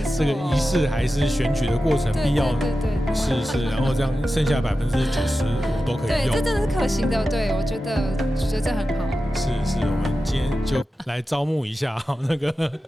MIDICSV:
0, 0, Header, 1, 5, 480
1, 0, Start_track
1, 0, Tempo, 465116
1, 1733, Time_signature, 4, 2, 24, 8
1, 11168, End_track
2, 0, Start_track
2, 0, Title_t, "Synth pluck"
2, 0, Program_c, 0, 84
2, 54, Note_on_c, 0, 76, 83
2, 62, Note_on_c, 0, 64, 59
2, 504, Note_off_c, 0, 76, 0
2, 508, Note_off_c, 0, 64, 0
2, 536, Note_on_c, 0, 72, 72
2, 544, Note_on_c, 0, 60, 61
2, 720, Note_off_c, 0, 72, 0
2, 724, Note_off_c, 0, 60, 0
2, 773, Note_on_c, 0, 72, 84
2, 782, Note_on_c, 0, 60, 65
2, 1224, Note_off_c, 0, 72, 0
2, 1229, Note_off_c, 0, 60, 0
2, 1255, Note_on_c, 0, 74, 85
2, 1263, Note_on_c, 0, 62, 65
2, 1439, Note_off_c, 0, 74, 0
2, 1443, Note_off_c, 0, 62, 0
2, 1493, Note_on_c, 0, 76, 90
2, 1501, Note_on_c, 0, 64, 68
2, 1678, Note_off_c, 0, 76, 0
2, 1683, Note_off_c, 0, 64, 0
2, 1733, Note_on_c, 0, 77, 81
2, 1741, Note_on_c, 0, 65, 61
2, 1917, Note_off_c, 0, 77, 0
2, 1922, Note_off_c, 0, 65, 0
2, 1971, Note_on_c, 0, 77, 86
2, 1979, Note_on_c, 0, 65, 65
2, 2423, Note_off_c, 0, 77, 0
2, 2427, Note_off_c, 0, 65, 0
2, 2450, Note_on_c, 0, 74, 76
2, 2458, Note_on_c, 0, 62, 65
2, 2636, Note_off_c, 0, 74, 0
2, 2641, Note_off_c, 0, 62, 0
2, 2692, Note_on_c, 0, 74, 88
2, 2700, Note_on_c, 0, 62, 69
2, 3143, Note_off_c, 0, 74, 0
2, 3148, Note_off_c, 0, 62, 0
2, 3171, Note_on_c, 0, 76, 80
2, 3180, Note_on_c, 0, 64, 64
2, 3357, Note_off_c, 0, 76, 0
2, 3362, Note_off_c, 0, 64, 0
2, 3413, Note_on_c, 0, 72, 73
2, 3421, Note_on_c, 0, 60, 58
2, 3598, Note_off_c, 0, 72, 0
2, 3603, Note_off_c, 0, 60, 0
2, 3652, Note_on_c, 0, 70, 103
2, 3660, Note_on_c, 0, 58, 74
2, 3837, Note_off_c, 0, 70, 0
2, 3842, Note_off_c, 0, 58, 0
2, 3895, Note_on_c, 0, 72, 77
2, 3903, Note_on_c, 0, 60, 62
2, 4345, Note_off_c, 0, 72, 0
2, 4349, Note_off_c, 0, 60, 0
2, 4374, Note_on_c, 0, 70, 77
2, 4381, Note_on_c, 0, 58, 59
2, 4558, Note_off_c, 0, 70, 0
2, 4563, Note_off_c, 0, 58, 0
2, 4609, Note_on_c, 0, 70, 85
2, 4617, Note_on_c, 0, 58, 70
2, 5062, Note_off_c, 0, 70, 0
2, 5066, Note_off_c, 0, 58, 0
2, 5090, Note_on_c, 0, 72, 86
2, 5099, Note_on_c, 0, 60, 73
2, 5276, Note_off_c, 0, 72, 0
2, 5281, Note_off_c, 0, 60, 0
2, 5335, Note_on_c, 0, 74, 85
2, 5342, Note_on_c, 0, 62, 68
2, 5519, Note_off_c, 0, 74, 0
2, 5523, Note_off_c, 0, 62, 0
2, 5571, Note_on_c, 0, 72, 88
2, 5580, Note_on_c, 0, 60, 67
2, 5756, Note_off_c, 0, 72, 0
2, 5762, Note_off_c, 0, 60, 0
2, 5810, Note_on_c, 0, 76, 81
2, 5818, Note_on_c, 0, 64, 65
2, 6262, Note_off_c, 0, 76, 0
2, 6267, Note_off_c, 0, 64, 0
2, 6294, Note_on_c, 0, 74, 80
2, 6303, Note_on_c, 0, 62, 60
2, 6478, Note_off_c, 0, 74, 0
2, 6484, Note_off_c, 0, 62, 0
2, 6531, Note_on_c, 0, 74, 81
2, 6539, Note_on_c, 0, 62, 69
2, 6983, Note_off_c, 0, 74, 0
2, 6987, Note_off_c, 0, 62, 0
2, 7011, Note_on_c, 0, 76, 82
2, 7020, Note_on_c, 0, 64, 61
2, 7197, Note_off_c, 0, 76, 0
2, 7202, Note_off_c, 0, 64, 0
2, 7253, Note_on_c, 0, 72, 79
2, 7262, Note_on_c, 0, 60, 54
2, 7437, Note_off_c, 0, 72, 0
2, 7443, Note_off_c, 0, 60, 0
2, 7494, Note_on_c, 0, 74, 97
2, 7503, Note_on_c, 0, 62, 76
2, 7678, Note_off_c, 0, 74, 0
2, 7684, Note_off_c, 0, 62, 0
2, 7733, Note_on_c, 0, 76, 84
2, 7742, Note_on_c, 0, 64, 61
2, 8184, Note_off_c, 0, 76, 0
2, 8188, Note_off_c, 0, 64, 0
2, 8215, Note_on_c, 0, 72, 71
2, 8224, Note_on_c, 0, 60, 61
2, 8399, Note_off_c, 0, 72, 0
2, 8404, Note_off_c, 0, 60, 0
2, 8453, Note_on_c, 0, 72, 89
2, 8461, Note_on_c, 0, 60, 67
2, 8904, Note_off_c, 0, 72, 0
2, 8908, Note_off_c, 0, 60, 0
2, 8937, Note_on_c, 0, 74, 90
2, 8945, Note_on_c, 0, 62, 65
2, 9120, Note_off_c, 0, 74, 0
2, 9125, Note_off_c, 0, 62, 0
2, 9174, Note_on_c, 0, 76, 92
2, 9182, Note_on_c, 0, 64, 68
2, 9358, Note_off_c, 0, 76, 0
2, 9363, Note_off_c, 0, 64, 0
2, 9415, Note_on_c, 0, 77, 81
2, 9424, Note_on_c, 0, 65, 62
2, 9599, Note_off_c, 0, 77, 0
2, 9604, Note_off_c, 0, 65, 0
2, 9653, Note_on_c, 0, 77, 87
2, 9662, Note_on_c, 0, 65, 64
2, 10104, Note_off_c, 0, 77, 0
2, 10108, Note_off_c, 0, 65, 0
2, 10132, Note_on_c, 0, 74, 76
2, 10140, Note_on_c, 0, 62, 64
2, 10317, Note_off_c, 0, 74, 0
2, 10322, Note_off_c, 0, 62, 0
2, 10372, Note_on_c, 0, 74, 89
2, 10380, Note_on_c, 0, 62, 68
2, 10823, Note_off_c, 0, 74, 0
2, 10828, Note_off_c, 0, 62, 0
2, 10854, Note_on_c, 0, 76, 82
2, 10861, Note_on_c, 0, 64, 65
2, 11038, Note_off_c, 0, 76, 0
2, 11043, Note_off_c, 0, 64, 0
2, 11095, Note_on_c, 0, 72, 74
2, 11103, Note_on_c, 0, 60, 57
2, 11168, Note_off_c, 0, 60, 0
2, 11168, Note_off_c, 0, 72, 0
2, 11168, End_track
3, 0, Start_track
3, 0, Title_t, "Grand piano"
3, 0, Program_c, 1, 0
3, 0, Control_c, 1, 64, 127
3, 0, Note_on_c, 1, 50, 90
3, 50, Note_off_c, 1, 50, 0
3, 50, Note_on_c, 1, 50, 68
3, 277, Note_off_c, 1, 50, 0
3, 293, Note_on_c, 1, 50, 70
3, 515, Note_off_c, 1, 50, 0
3, 531, Note_on_c, 1, 50, 87
3, 756, Note_off_c, 1, 50, 0
3, 772, Note_on_c, 1, 50, 74
3, 999, Note_off_c, 1, 50, 0
3, 1014, Note_on_c, 1, 50, 71
3, 1252, Note_on_c, 1, 60, 92
3, 1475, Note_off_c, 1, 50, 0
3, 1490, Note_on_c, 1, 50, 78
3, 1730, Note_on_c, 1, 38, 82
3, 1731, Note_off_c, 1, 50, 0
3, 1732, Note_off_c, 1, 60, 0
3, 1746, Control_c, 1, 64, 0
3, 1920, Control_c, 1, 64, 127
3, 1955, Note_off_c, 1, 38, 0
3, 1971, Note_on_c, 1, 38, 76
3, 2194, Note_off_c, 1, 38, 0
3, 2209, Note_on_c, 1, 38, 68
3, 2436, Note_off_c, 1, 38, 0
3, 2452, Note_on_c, 1, 38, 90
3, 2673, Note_off_c, 1, 38, 0
3, 2689, Note_on_c, 1, 38, 75
3, 2914, Note_off_c, 1, 38, 0
3, 2930, Note_on_c, 1, 38, 72
3, 3172, Note_on_c, 1, 57, 97
3, 3399, Note_off_c, 1, 38, 0
3, 3414, Note_on_c, 1, 38, 79
3, 3651, Note_on_c, 1, 50, 88
3, 3652, Note_off_c, 1, 57, 0
3, 3653, Note_off_c, 1, 38, 0
3, 3667, Control_c, 1, 64, 0
3, 3841, Control_c, 1, 64, 127
3, 3874, Note_off_c, 1, 50, 0
3, 3890, Note_on_c, 1, 50, 75
3, 4117, Note_off_c, 1, 50, 0
3, 4132, Note_on_c, 1, 50, 68
3, 4357, Note_off_c, 1, 50, 0
3, 4373, Note_on_c, 1, 50, 85
3, 4595, Note_off_c, 1, 50, 0
3, 4611, Note_on_c, 1, 50, 72
3, 4836, Note_off_c, 1, 50, 0
3, 4852, Note_on_c, 1, 50, 70
3, 5091, Note_on_c, 1, 60, 99
3, 5316, Note_off_c, 1, 50, 0
3, 5332, Note_on_c, 1, 50, 74
3, 5572, Note_off_c, 1, 50, 0
3, 5572, Note_off_c, 1, 60, 0
3, 5572, Note_on_c, 1, 38, 87
3, 5588, Control_c, 1, 64, 0
3, 5763, Control_c, 1, 64, 127
3, 5797, Note_off_c, 1, 38, 0
3, 5813, Note_on_c, 1, 38, 73
3, 6035, Note_off_c, 1, 38, 0
3, 6050, Note_on_c, 1, 38, 69
3, 6280, Note_off_c, 1, 38, 0
3, 6295, Note_on_c, 1, 38, 84
3, 6518, Note_off_c, 1, 38, 0
3, 6533, Note_on_c, 1, 38, 72
3, 6760, Note_off_c, 1, 38, 0
3, 6775, Note_on_c, 1, 38, 66
3, 7012, Note_on_c, 1, 55, 96
3, 7237, Note_off_c, 1, 38, 0
3, 7253, Note_on_c, 1, 38, 68
3, 7492, Note_off_c, 1, 38, 0
3, 7492, Note_off_c, 1, 55, 0
3, 7492, Note_on_c, 1, 50, 90
3, 7505, Control_c, 1, 64, 0
3, 7664, Control_c, 1, 64, 127
3, 7715, Note_off_c, 1, 50, 0
3, 7731, Note_on_c, 1, 50, 70
3, 7957, Note_off_c, 1, 50, 0
3, 7973, Note_on_c, 1, 50, 69
3, 8195, Note_off_c, 1, 50, 0
3, 8210, Note_on_c, 1, 50, 86
3, 8436, Note_off_c, 1, 50, 0
3, 8452, Note_on_c, 1, 50, 75
3, 8679, Note_off_c, 1, 50, 0
3, 8694, Note_on_c, 1, 50, 70
3, 8932, Note_on_c, 1, 60, 95
3, 9155, Note_off_c, 1, 50, 0
3, 9171, Note_on_c, 1, 50, 76
3, 9410, Note_on_c, 1, 38, 84
3, 9411, Note_off_c, 1, 50, 0
3, 9412, Note_off_c, 1, 60, 0
3, 9426, Control_c, 1, 64, 0
3, 9618, Control_c, 1, 64, 127
3, 9635, Note_off_c, 1, 38, 0
3, 9651, Note_on_c, 1, 38, 79
3, 9873, Note_off_c, 1, 38, 0
3, 9889, Note_on_c, 1, 38, 69
3, 10116, Note_off_c, 1, 38, 0
3, 10132, Note_on_c, 1, 38, 94
3, 10354, Note_off_c, 1, 38, 0
3, 10370, Note_on_c, 1, 38, 74
3, 10594, Note_off_c, 1, 38, 0
3, 10610, Note_on_c, 1, 38, 74
3, 10852, Note_on_c, 1, 57, 99
3, 11079, Note_off_c, 1, 38, 0
3, 11095, Note_on_c, 1, 38, 79
3, 11168, Note_off_c, 1, 38, 0
3, 11168, Note_off_c, 1, 57, 0
3, 11168, End_track
4, 0, Start_track
4, 0, Title_t, "808-style bass"
4, 0, Program_c, 2, 38
4, 0, Note_on_c, 2, 26, 114
4, 273, Note_off_c, 2, 26, 0
4, 532, Note_on_c, 2, 26, 101
4, 993, Note_off_c, 2, 26, 0
4, 1012, Note_on_c, 2, 26, 101
4, 1243, Note_off_c, 2, 26, 0
4, 1252, Note_on_c, 2, 26, 106
4, 1713, Note_off_c, 2, 26, 0
4, 1733, Note_on_c, 2, 26, 115
4, 2424, Note_off_c, 2, 26, 0
4, 2452, Note_on_c, 2, 26, 103
4, 2913, Note_off_c, 2, 26, 0
4, 2932, Note_on_c, 2, 26, 102
4, 3047, Note_off_c, 2, 26, 0
4, 3052, Note_on_c, 2, 26, 96
4, 3398, Note_off_c, 2, 26, 0
4, 3652, Note_on_c, 2, 26, 113
4, 4343, Note_off_c, 2, 26, 0
4, 4372, Note_on_c, 2, 26, 100
4, 4833, Note_off_c, 2, 26, 0
4, 4852, Note_on_c, 2, 26, 102
4, 5083, Note_off_c, 2, 26, 0
4, 5092, Note_on_c, 2, 26, 104
4, 5333, Note_on_c, 2, 38, 100
4, 5348, Note_off_c, 2, 26, 0
4, 5561, Note_off_c, 2, 38, 0
4, 5573, Note_on_c, 2, 26, 114
4, 6033, Note_off_c, 2, 26, 0
4, 6293, Note_on_c, 2, 26, 106
4, 6753, Note_off_c, 2, 26, 0
4, 6773, Note_on_c, 2, 26, 101
4, 6888, Note_off_c, 2, 26, 0
4, 6893, Note_on_c, 2, 26, 99
4, 7468, Note_off_c, 2, 26, 0
4, 7492, Note_on_c, 2, 26, 114
4, 7953, Note_off_c, 2, 26, 0
4, 8212, Note_on_c, 2, 26, 105
4, 8673, Note_off_c, 2, 26, 0
4, 8692, Note_on_c, 2, 26, 102
4, 8923, Note_off_c, 2, 26, 0
4, 8932, Note_on_c, 2, 26, 109
4, 9393, Note_off_c, 2, 26, 0
4, 9413, Note_on_c, 2, 26, 114
4, 10104, Note_off_c, 2, 26, 0
4, 10133, Note_on_c, 2, 26, 101
4, 10593, Note_off_c, 2, 26, 0
4, 10613, Note_on_c, 2, 26, 103
4, 10728, Note_off_c, 2, 26, 0
4, 10733, Note_on_c, 2, 26, 96
4, 11078, Note_off_c, 2, 26, 0
4, 11168, End_track
5, 0, Start_track
5, 0, Title_t, "Cajon"
5, 51, Note_on_c, 9, 38, 44
5, 154, Note_off_c, 9, 38, 0
5, 168, Note_on_c, 9, 38, 32
5, 271, Note_off_c, 9, 38, 0
5, 292, Note_on_c, 9, 38, 25
5, 396, Note_off_c, 9, 38, 0
5, 412, Note_on_c, 9, 38, 45
5, 515, Note_off_c, 9, 38, 0
5, 649, Note_on_c, 9, 38, 30
5, 752, Note_off_c, 9, 38, 0
5, 772, Note_on_c, 9, 38, 123
5, 875, Note_off_c, 9, 38, 0
5, 893, Note_on_c, 9, 38, 31
5, 996, Note_off_c, 9, 38, 0
5, 1008, Note_on_c, 9, 38, 40
5, 1111, Note_off_c, 9, 38, 0
5, 1134, Note_on_c, 9, 38, 30
5, 1237, Note_off_c, 9, 38, 0
5, 1252, Note_on_c, 9, 38, 25
5, 1312, Note_off_c, 9, 38, 0
5, 1312, Note_on_c, 9, 38, 31
5, 1372, Note_off_c, 9, 38, 0
5, 1372, Note_on_c, 9, 38, 38
5, 1432, Note_off_c, 9, 38, 0
5, 1432, Note_on_c, 9, 38, 44
5, 1493, Note_off_c, 9, 38, 0
5, 1493, Note_on_c, 9, 38, 45
5, 1597, Note_off_c, 9, 38, 0
5, 1613, Note_on_c, 9, 38, 47
5, 1716, Note_off_c, 9, 38, 0
5, 1732, Note_on_c, 9, 38, 41
5, 1835, Note_off_c, 9, 38, 0
5, 1851, Note_on_c, 9, 38, 34
5, 1955, Note_off_c, 9, 38, 0
5, 1973, Note_on_c, 9, 38, 97
5, 2077, Note_off_c, 9, 38, 0
5, 2089, Note_on_c, 9, 38, 33
5, 2192, Note_off_c, 9, 38, 0
5, 2213, Note_on_c, 9, 38, 26
5, 2316, Note_off_c, 9, 38, 0
5, 2333, Note_on_c, 9, 38, 45
5, 2436, Note_off_c, 9, 38, 0
5, 2569, Note_on_c, 9, 38, 29
5, 2672, Note_off_c, 9, 38, 0
5, 2692, Note_on_c, 9, 38, 121
5, 2795, Note_off_c, 9, 38, 0
5, 2813, Note_on_c, 9, 38, 31
5, 2916, Note_off_c, 9, 38, 0
5, 2929, Note_on_c, 9, 38, 39
5, 3032, Note_off_c, 9, 38, 0
5, 3055, Note_on_c, 9, 38, 29
5, 3158, Note_off_c, 9, 38, 0
5, 3173, Note_on_c, 9, 38, 25
5, 3232, Note_off_c, 9, 38, 0
5, 3232, Note_on_c, 9, 38, 31
5, 3292, Note_off_c, 9, 38, 0
5, 3292, Note_on_c, 9, 38, 39
5, 3352, Note_off_c, 9, 38, 0
5, 3352, Note_on_c, 9, 38, 43
5, 3413, Note_off_c, 9, 38, 0
5, 3413, Note_on_c, 9, 38, 45
5, 3516, Note_off_c, 9, 38, 0
5, 3533, Note_on_c, 9, 38, 48
5, 3636, Note_off_c, 9, 38, 0
5, 3653, Note_on_c, 9, 38, 40
5, 3756, Note_off_c, 9, 38, 0
5, 3771, Note_on_c, 9, 38, 37
5, 3874, Note_off_c, 9, 38, 0
5, 3891, Note_on_c, 9, 38, 48
5, 3994, Note_off_c, 9, 38, 0
5, 4008, Note_on_c, 9, 38, 32
5, 4112, Note_off_c, 9, 38, 0
5, 4132, Note_on_c, 9, 38, 26
5, 4235, Note_off_c, 9, 38, 0
5, 4252, Note_on_c, 9, 38, 44
5, 4355, Note_off_c, 9, 38, 0
5, 4489, Note_on_c, 9, 38, 29
5, 4592, Note_off_c, 9, 38, 0
5, 4612, Note_on_c, 9, 38, 120
5, 4715, Note_off_c, 9, 38, 0
5, 4733, Note_on_c, 9, 38, 31
5, 4836, Note_off_c, 9, 38, 0
5, 4848, Note_on_c, 9, 38, 41
5, 4951, Note_off_c, 9, 38, 0
5, 4974, Note_on_c, 9, 38, 31
5, 5077, Note_off_c, 9, 38, 0
5, 5092, Note_on_c, 9, 38, 26
5, 5152, Note_off_c, 9, 38, 0
5, 5152, Note_on_c, 9, 38, 31
5, 5212, Note_off_c, 9, 38, 0
5, 5212, Note_on_c, 9, 38, 38
5, 5272, Note_off_c, 9, 38, 0
5, 5272, Note_on_c, 9, 38, 42
5, 5333, Note_off_c, 9, 38, 0
5, 5333, Note_on_c, 9, 38, 44
5, 5437, Note_off_c, 9, 38, 0
5, 5452, Note_on_c, 9, 38, 47
5, 5556, Note_off_c, 9, 38, 0
5, 5572, Note_on_c, 9, 38, 39
5, 5676, Note_off_c, 9, 38, 0
5, 5692, Note_on_c, 9, 38, 35
5, 5795, Note_off_c, 9, 38, 0
5, 5813, Note_on_c, 9, 38, 101
5, 5916, Note_off_c, 9, 38, 0
5, 5929, Note_on_c, 9, 38, 33
5, 6032, Note_off_c, 9, 38, 0
5, 6053, Note_on_c, 9, 38, 40
5, 6156, Note_off_c, 9, 38, 0
5, 6409, Note_on_c, 9, 38, 30
5, 6512, Note_off_c, 9, 38, 0
5, 6532, Note_on_c, 9, 38, 120
5, 6635, Note_off_c, 9, 38, 0
5, 6653, Note_on_c, 9, 38, 31
5, 6756, Note_off_c, 9, 38, 0
5, 6768, Note_on_c, 9, 38, 40
5, 6872, Note_off_c, 9, 38, 0
5, 6894, Note_on_c, 9, 38, 30
5, 6998, Note_off_c, 9, 38, 0
5, 7013, Note_on_c, 9, 38, 35
5, 7073, Note_off_c, 9, 38, 0
5, 7073, Note_on_c, 9, 38, 33
5, 7132, Note_off_c, 9, 38, 0
5, 7132, Note_on_c, 9, 38, 36
5, 7192, Note_off_c, 9, 38, 0
5, 7192, Note_on_c, 9, 38, 37
5, 7253, Note_off_c, 9, 38, 0
5, 7253, Note_on_c, 9, 38, 46
5, 7332, Note_off_c, 9, 38, 0
5, 7332, Note_on_c, 9, 38, 36
5, 7412, Note_off_c, 9, 38, 0
5, 7412, Note_on_c, 9, 38, 28
5, 7492, Note_off_c, 9, 38, 0
5, 7492, Note_on_c, 9, 38, 39
5, 7596, Note_off_c, 9, 38, 0
5, 7611, Note_on_c, 9, 38, 37
5, 7714, Note_off_c, 9, 38, 0
5, 7731, Note_on_c, 9, 38, 47
5, 7835, Note_off_c, 9, 38, 0
5, 7849, Note_on_c, 9, 38, 32
5, 7952, Note_off_c, 9, 38, 0
5, 7973, Note_on_c, 9, 38, 26
5, 8076, Note_off_c, 9, 38, 0
5, 8093, Note_on_c, 9, 38, 44
5, 8196, Note_off_c, 9, 38, 0
5, 8329, Note_on_c, 9, 38, 28
5, 8433, Note_off_c, 9, 38, 0
5, 8452, Note_on_c, 9, 38, 120
5, 8556, Note_off_c, 9, 38, 0
5, 8574, Note_on_c, 9, 38, 31
5, 8677, Note_off_c, 9, 38, 0
5, 8689, Note_on_c, 9, 38, 40
5, 8792, Note_off_c, 9, 38, 0
5, 8814, Note_on_c, 9, 38, 30
5, 8918, Note_off_c, 9, 38, 0
5, 8933, Note_on_c, 9, 38, 25
5, 8993, Note_off_c, 9, 38, 0
5, 8993, Note_on_c, 9, 38, 30
5, 9053, Note_off_c, 9, 38, 0
5, 9053, Note_on_c, 9, 38, 37
5, 9113, Note_off_c, 9, 38, 0
5, 9113, Note_on_c, 9, 38, 43
5, 9173, Note_off_c, 9, 38, 0
5, 9173, Note_on_c, 9, 38, 44
5, 9276, Note_off_c, 9, 38, 0
5, 9292, Note_on_c, 9, 38, 47
5, 9396, Note_off_c, 9, 38, 0
5, 9412, Note_on_c, 9, 38, 41
5, 9516, Note_off_c, 9, 38, 0
5, 9531, Note_on_c, 9, 38, 36
5, 9634, Note_off_c, 9, 38, 0
5, 9653, Note_on_c, 9, 38, 102
5, 9756, Note_off_c, 9, 38, 0
5, 9769, Note_on_c, 9, 38, 32
5, 9872, Note_off_c, 9, 38, 0
5, 9892, Note_on_c, 9, 38, 26
5, 9995, Note_off_c, 9, 38, 0
5, 10012, Note_on_c, 9, 38, 45
5, 10115, Note_off_c, 9, 38, 0
5, 10249, Note_on_c, 9, 38, 29
5, 10352, Note_off_c, 9, 38, 0
5, 10372, Note_on_c, 9, 38, 122
5, 10475, Note_off_c, 9, 38, 0
5, 10493, Note_on_c, 9, 38, 31
5, 10596, Note_off_c, 9, 38, 0
5, 10608, Note_on_c, 9, 38, 41
5, 10711, Note_off_c, 9, 38, 0
5, 10734, Note_on_c, 9, 38, 31
5, 10837, Note_off_c, 9, 38, 0
5, 10851, Note_on_c, 9, 38, 26
5, 10912, Note_off_c, 9, 38, 0
5, 10912, Note_on_c, 9, 38, 31
5, 10972, Note_off_c, 9, 38, 0
5, 10972, Note_on_c, 9, 38, 37
5, 11032, Note_off_c, 9, 38, 0
5, 11032, Note_on_c, 9, 38, 43
5, 11093, Note_off_c, 9, 38, 0
5, 11093, Note_on_c, 9, 38, 43
5, 11168, Note_off_c, 9, 38, 0
5, 11168, End_track
0, 0, End_of_file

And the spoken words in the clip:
这个仪式还是选举的过程必要，对对，是是，然后这样剩下百分之九十五都可以用，这真的是可行的，对我觉得就觉得这很好，是是，我们今天就来招募一下哈，那个，